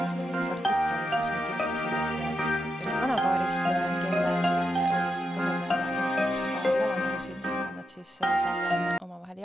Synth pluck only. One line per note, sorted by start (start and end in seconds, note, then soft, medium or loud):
0.65 0.76 G5 medium
1.12 1.23 F5 medium
1.60 1.70 D#5 medium
3.18 3.28 G5 loud
3.65 3.76 F5 medium
4.13 4.23 D#5 medium
4.44 4.55 F5 loud
4.75 4.86 G5 medium
5.70 5.81 F5 medium
6.18 6.28 D#5 medium
6.65 6.76 C5 medium
8.23 8.34 G5 medium
8.71 8.81 F5 medium